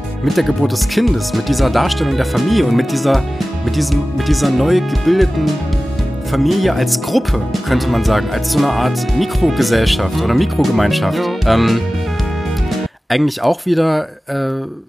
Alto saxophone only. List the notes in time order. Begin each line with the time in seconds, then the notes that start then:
Already playing: B3
1.60 D#4
1.73 F#4
1.86 G#4
2.12 B4
2.38 G#4
2.64 F#4
2.90 E4
3.15 F#4
3.42 E4
4.19 G#4
4.45 F#4
4.62 F#4
4.80 G#4
4.97 G#4
5.14 F#4
5.31 E4
5.48 D#4
5.65 C#4
7.81 E4
7.94 G#4
8.07 E4
8.33 D#4
8.46 E4
8.59 G#4
8.85 G#4
8.97 F#4
9.49 G#4
9.62 B4
10.91 C#5
11.04 D#5
11.17 A#4
11.42 F#4
11.53 G#4 A#4
11.68 A#4
11.94 A#4
12.07 G#4
12.59 F#4
12.72 D#4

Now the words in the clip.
mit der Geburt des Kindes, mit dieser Darstellung der Familie und mit dieser, mit diesem, mit dieser neu gebildeten Familie als Gruppe, könnte mhm. man sagen, als so eine Art Mikrogesellschaft mhm. oder Mikrogemeinschaft, ähm, eigentlich auch wieder äh,